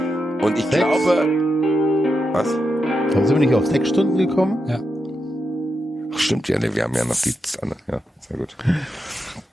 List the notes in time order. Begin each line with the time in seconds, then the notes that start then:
Already playing: F3 C4 D#4
0.39 D#4
0.80 A4
1.22 D#3
1.63 G4
2.04 C4
2.44 A#3
2.83 D#3 A#3
2.88 C4 G4